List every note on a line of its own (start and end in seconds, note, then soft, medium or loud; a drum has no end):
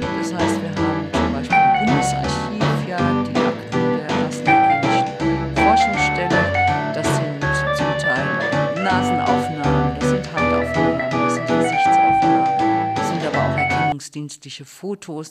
0.01 0.38 A2 medium
0.01 0.23 E3 medium
0.01 0.24 G3 medium
0.01 0.24 C#4 medium
0.01 0.24 E4 medium
0.01 0.24 A4 medium
0.01 kick soft
0.01 ride medium
0.38 0.75 G2 medium
0.38 0.50 E3 medium
0.38 0.50 G3 medium
0.38 0.51 C#4 medium
0.38 0.51 E4 medium
0.38 0.51 A4 medium
0.38 kick soft
0.38 snare medium
0.38 hi-hat pedal medium
0.38 ride medium
0.76 1.12 F#2 medium
0.76 0.98 E3 medium
0.76 0.98 G3 medium
0.76 0.98 C#4 medium
0.76 0.98 E4 medium
0.76 0.98 A4 medium
0.76 kick soft
0.76 ride medium
1.13 1.49 E2 medium
1.13 1.24 E3 medium
1.13 1.25 G3 medium
1.13 1.25 C#4 medium
1.13 1.25 E4 medium
1.13 1.25 A4 medium
1.13 kick soft
1.13 snare medium
1.13 hi-hat pedal medium
1.13 ride medium
1.49 1.86 D2 medium
1.49 1.71 D3 medium
1.49 1.71 F#3 medium
1.49 1.72 A3 medium
1.49 1.72 C#4 medium
1.49 1.72 F#4 medium
1.49 1.74 G5 medium
1.49 kick soft
1.49 ride medium
1.74 1.87 F#5 loud
1.87 2.23 C#2 loud
1.87 1.98 D3 medium
1.87 1.98 F#3 medium
1.87 1.98 A3 medium
1.87 1.99 C#4 medium
1.87 1.99 F#4 medium
1.87 2.11 F#5 loud
1.87 kick soft
1.87 snare medium
1.87 hi-hat pedal medium
1.87 ride medium
2.11 ride soft
2.23 2.60 E2 medium
2.23 2.45 D3 medium
2.23 2.45 F#3 medium
2.23 2.46 A3 medium
2.23 2.46 C#4 medium
2.23 2.46 F#4 medium
2.23 kick soft
2.23 ride medium
2.60 2.83 D2 loud
2.60 2.72 D3 medium
2.60 2.72 F#3 medium
2.60 2.72 A3 medium
2.60 2.72 C#4 medium
2.60 2.73 F#4 medium
2.60 kick soft
2.60 snare medium
2.60 hi-hat pedal medium
2.60 ride medium
2.85 muted upright bass stroke soft
2.98 3.34 G1 medium
2.98 3.19 D3 medium
2.98 3.20 G3 medium
2.98 3.20 B3 medium
2.98 3.20 D4 medium
2.98 3.20 G4 medium
2.98 kick soft
2.98 ride medium
3.35 3.71 A1 loud
3.35 3.46 D3 medium
3.35 3.46 G3 medium
3.35 3.47 B3 medium
3.35 3.47 D4 medium
3.35 3.47 G4 medium
3.35 kick soft
3.35 snare medium
3.35 hi-hat pedal medium
3.35 ride medium
3.72 3.94 B1 medium
3.72 3.94 D3 medium
3.72 3.94 G3 medium
3.72 3.94 B3 medium
3.72 3.94 D4 medium
3.72 3.94 G4 medium
3.72 kick soft
3.72 ride medium
3.96 muted upright bass stroke soft
4.09 4.45 G1 medium
4.09 4.20 D3 medium
4.09 4.20 G3 medium
4.09 4.21 B3 medium
4.09 4.21 D4 medium
4.09 4.21 G4 medium
4.09 kick soft
4.09 snare medium
4.09 hi-hat pedal medium
4.09 ride medium
4.32 ride medium
4.45 4.81 A1 medium
4.45 4.68 E3 medium
4.45 4.68 G3 medium
4.45 4.68 C#4 medium
4.45 4.68 E4 medium
4.45 4.68 A4 medium
4.45 4.70 G5 loud
4.45 kick soft
4.45 ride medium
4.70 4.83 F5 loud
4.82 5.05 B1 loud
4.82 4.94 E3 medium
4.82 4.94 G3 medium
4.82 4.94 C#4 medium
4.82 4.95 E4 medium
4.82 4.95 A4 medium
4.82 4.98 G5 loud
4.82 kick soft
4.82 snare medium
4.82 hi-hat pedal medium
4.82 ride medium
5.06 muted upright bass stroke soft
5.06 ride medium
5.19 5.55 C#2 medium
5.19 5.41 E3 medium
5.19 5.42 G3 medium
5.19 5.42 C#4 medium
5.19 5.42 E4 medium
5.19 5.42 A4 medium
5.19 kick soft
5.19 ride medium
5.56 5.92 D#2 medium
5.56 5.68 E3 medium
5.56 5.68 G3 medium
5.56 5.68 C#4 medium
5.56 5.68 E4 medium
5.56 5.68 A4 medium
5.56 5.80 G5 medium
5.56 kick soft
5.56 snare medium
5.56 hi-hat pedal medium
5.56 ride medium
5.80 5.93 F5 medium
5.80 ride medium
5.93 6.29 D2 medium
5.93 6.15 D3 medium
5.93 6.16 F#3 medium
5.93 6.16 A3 medium
5.93 6.16 D4 medium
5.93 6.16 F#4 medium
5.93 6.18 F#5 loud
5.93 kick soft
5.93 ride medium
6.18 6.31 A4 medium
6.30 6.66 F#2 loud
6.30 6.42 D3 medium
6.30 6.42 F#3 medium
6.30 6.42 A3 medium
6.30 6.42 D4 medium
6.30 6.42 F#4 medium
6.30 6.55 D5 medium
6.30 kick soft
6.30 snare medium
6.30 hi-hat pedal medium
6.30 ride medium
6.54 6.68 F#5 loud
6.54 ride soft
6.67 7.04 A2 medium
6.67 6.89 D3 medium
6.67 6.89 F#3 medium
6.67 6.89 A3 medium
6.67 6.89 D4 medium
6.67 6.89 F#4 medium
6.67 7.30 E5 medium
6.67 kick soft
6.67 ride medium
7.03 7.26 C#3 loud
7.03 7.15 D3 medium
7.03 7.16 F#3 medium
7.03 7.16 A3 medium
7.03 7.16 D4 medium
7.03 7.16 F#4 medium
7.03 kick soft
7.03 snare medium
7.03 hi-hat pedal medium
7.03 ride medium
7.28 muted upright bass stroke soft
7.41 8.01 D2 medium
7.41 7.63 D3 soft
7.41 7.63 F#3 medium
7.41 7.63 A3 medium
7.41 7.64 C#4 medium
7.41 7.64 F#4 medium
7.41 7.64 C#5 medium
7.41 kick soft
7.41 ride medium
7.67 7.79 D5 medium
7.78 7.90 D3 medium
7.78 7.90 F#3 medium
7.78 7.90 A3 medium
7.78 7.91 C#4 medium
7.78 7.91 F#4 medium
7.78 8.01 D5 medium
7.78 kick soft
7.78 hi-hat pedal medium
7.78 ride medium
8.04 8.15 D5 medium
8.15 8.75 A1 medium
8.15 8.38 D3 medium
8.15 8.38 F#3 medium
8.15 8.38 A3 soft
8.15 8.38 C#4 medium
8.15 8.38 F#4 medium
8.15 8.40 C#5 medium
8.15 kick soft
8.15 ride medium
8.39 8.78 D5 medium
8.39 snare soft
8.52 8.64 D3 medium
8.52 8.64 F#3 medium
8.52 8.64 A3 medium
8.52 8.64 C#4 medium
8.52 8.64 F#4 medium
8.52 kick soft
8.52 hi-hat pedal medium
8.52 ride medium
8.76 10.20 F#5 medium
8.76 ride soft
8.89 9.49 G1 medium
8.89 9.11 D3 medium
8.89 9.12 F#3 medium
8.89 9.12 B3 medium
8.89 9.12 D4 medium
8.89 9.12 G4 medium
8.89 kick soft
8.89 ride medium
9.26 9.38 D3 medium
9.26 9.38 F#3 medium
9.26 9.38 B3 medium
9.26 9.38 D4 medium
9.26 9.39 G4 medium
9.26 kick soft
9.26 hi-hat pedal medium
9.26 ride medium
9.63 10.23 D2 medium
9.63 9.85 D3 medium
9.63 9.85 F#3 medium
9.63 9.86 B3 medium
9.63 9.86 D4 medium
9.63 9.86 G4 medium
9.63 kick soft
9.63 ride medium
10.00 10.12 D3 medium
10.00 10.12 F#3 medium
10.00 10.12 B3 medium
10.00 10.13 D4 medium
10.00 10.13 G4 medium
10.00 kick soft
10.00 hi-hat pedal medium
10.00 ride medium
10.24 ride soft
10.37 10.97 E1 medium
10.37 10.60 E3 medium
10.37 10.60 B3 medium
10.37 10.60 D4 medium
10.37 10.60 G#4 medium
10.37 10.59 D5 medium
10.37 kick soft
10.37 ride medium
10.62 10.98 E5 loud
10.74 10.86 E3 medium
10.74 10.86 B3 medium
10.74 10.87 D4 medium
10.74 10.87 G#4 medium
10.74 kick soft
10.74 hi-hat pedal medium
10.74 ride medium
10.99 11.11 E5 loud
11.11 11.70 B1 medium
11.11 11.33 E3 medium
11.11 11.33 B3 medium
11.11 11.34 D4 medium
11.11 11.34 G#4 medium
11.11 11.36 D5 medium
11.11 kick soft
11.11 ride medium
11.37 11.65 E5 medium
11.48 11.60 E3 medium
11.48 11.60 B3 medium
11.48 11.60 D4 medium
11.48 11.60 G#4 medium
11.48 kick soft
11.48 hi-hat pedal medium
11.48 ride medium
11.64 11.73 F#5 medium
11.72 13.16 G5 medium
11.72 ride medium
11.85 12.45 A1 medium
11.85 12.07 E3 medium
11.85 12.07 G3 medium
11.85 12.07 C#4 medium
11.85 12.07 E4 medium
11.85 12.07 A4 medium
11.85 kick soft
11.85 ride medium
12.09 kick medium
12.22 12.33 E3 medium
12.22 12.34 G3 medium
12.22 12.34 C#4 medium
12.22 12.34 E4 medium
12.22 12.34 A4 medium
12.22 kick soft
12.22 hi-hat pedal medium
12.22 ride medium
12.46 ride medium
12.59 12.91 A1 medium
12.59 12.81 E3 medium
12.59 12.81 G3 medium
12.59 12.81 C#4 medium
12.59 12.81 E4 medium
12.59 12.81 A4 medium
12.59 kick soft
12.59 ride medium
12.95 13.28 G1 medium
12.95 13.07 E3 medium
12.95 13.08 G3 medium
12.95 13.08 C#4 medium
12.95 13.08 E4 medium
12.95 13.08 A4 medium
12.95 kick soft
12.95 hi-hat pedal medium
12.95 ride medium
13.08 snare soft
13.20 snare soft
13.20 ride medium
13.32 13.92 F#1 medium
13.32 13.54 C#3 medium
13.32 13.55 E3 medium
13.32 13.55 A3 medium
13.32 13.55 C#4 medium
13.32 13.55 F#4 medium
13.32 13.58 E5 medium
13.32 kick soft
13.32 ride medium
13.58 13.69 F#5 medium
13.69 13.81 C#3 medium
13.69 13.81 E3 medium
13.69 13.82 A3 medium
13.69 13.82 C#4 medium
13.69 13.82 F#4 medium
13.69 13.92 F#5 loud
13.69 kick soft
13.69 hi-hat pedal medium
13.69 ride medium